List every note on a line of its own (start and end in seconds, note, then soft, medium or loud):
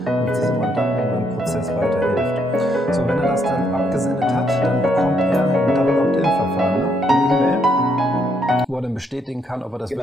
0.06 0.36 B2 medium
0.06 0.26 B4 medium
0.06 0.27 D#5 medium
0.27 0.41 G#4 medium
0.27 0.41 B4 medium
0.42 0.61 D#3 soft
0.42 0.62 F#3 soft
0.42 0.62 B3 soft
0.42 0.62 B4 medium
0.42 0.62 D#5 medium
0.63 0.76 D#5 medium
0.63 0.77 F#5 medium
0.76 1.06 B2 medium
0.76 0.97 C#5 medium
0.76 0.98 E5 medium
0.98 1.38 B4 medium
0.98 1.40 D#5 medium
1.11 1.31 F#3 soft
1.11 1.31 A3 soft
1.11 1.31 B3 soft
1.40 1.66 B4 medium
1.40 1.68 E5 medium
1.47 1.76 E2 medium
1.68 1.82 B4 soft
1.68 1.82 D#5 medium
1.82 2.01 G#3 soft
1.82 2.01 B3 soft
1.82 2.02 A#4 medium
1.82 2.03 C#5 medium
2.02 2.16 G#4 medium
2.02 2.17 B4 medium
2.16 2.46 B2 medium
2.16 2.37 B4 medium
2.16 2.38 E5 medium
2.38 2.52 B4 soft
2.38 2.52 D#5 medium
2.53 2.72 G#3 soft
2.53 2.72 B3 soft
2.53 2.73 A#4 medium
2.53 2.74 C#5 medium
2.74 2.88 G#4 medium
2.74 2.88 B4 medium
2.88 3.17 F2 medium
2.88 3.07 B4 medium
2.88 3.08 D5 medium
3.09 3.22 G#4 medium
3.09 3.23 B4 medium
3.23 3.42 G#3 soft
3.23 3.43 B3 medium
3.23 3.43 C#5 medium
3.23 3.44 F5 medium
3.44 3.76 E5 medium
3.44 3.79 G#5 medium
3.57 3.87 F#2 medium
3.77 4.18 C#5 soft
3.77 4.20 E5 medium
3.93 4.12 G#3 soft
3.93 4.12 A#3 soft
3.93 4.12 C#4 soft
4.22 4.48 D#5 medium
4.22 4.49 F#5 medium
4.27 4.57 B2 medium
4.48 4.62 C#5 medium
4.48 4.62 E5 medium
4.62 4.81 F#3 soft
4.62 4.82 B3 soft
4.62 4.82 D#4 medium
4.62 4.82 B4 medium
4.62 4.83 D#5 medium
4.84 4.97 A#4 medium
4.84 4.98 C#5 medium
4.97 5.27 F#2 medium
4.97 5.17 D#5 medium
4.97 5.18 F#5 medium
5.18 5.32 C#5 medium
5.18 5.33 E5 medium
5.32 5.52 F#3 medium
5.32 5.52 B3 medium
5.32 5.52 D#4 soft
5.32 5.53 B4 medium
5.32 5.53 D#5 medium
5.54 5.68 A#4 medium
5.54 5.67 C#5 medium
5.67 5.97 C#3 medium
5.67 5.86 C#5 medium
5.67 5.89 E5 medium
5.88 6.21 A#4 medium
5.88 6.23 C#5 medium
6.03 6.22 F#3 soft
6.03 6.22 A#3 medium
6.03 6.23 E4 soft
6.24 6.57 E5 medium
6.24 6.59 G#5 loud
6.39 6.68 F#2 medium
6.59 6.99 C#5 medium
6.59 7.01 E5 medium
6.74 6.93 F#3 soft
6.74 6.93 A#3 soft
6.74 6.94 G#4 medium
7.02 7.08 F#5 medium
7.09 7.38 C#3 medium
7.09 7.28 F#5 medium
7.09 7.29 A#5 loud
7.30 7.63 C#5 medium
7.30 7.63 F#5 medium
7.43 7.62 F#3 soft
7.43 7.63 A#3 soft
7.43 7.63 E4 soft
7.64 7.97 F#5 medium
7.64 7.99 B5 loud
7.78 8.08 B2 medium
7.98 8.38 D#5 medium
7.98 8.41 G#5 medium
8.13 8.32 F#3 soft
8.13 8.33 B3 medium
8.13 8.33 D#4 medium
8.42 8.49 A#5 medium
8.49 8.65 B2 medium
8.49 8.65 D#5 medium
8.49 8.65 F#5 loud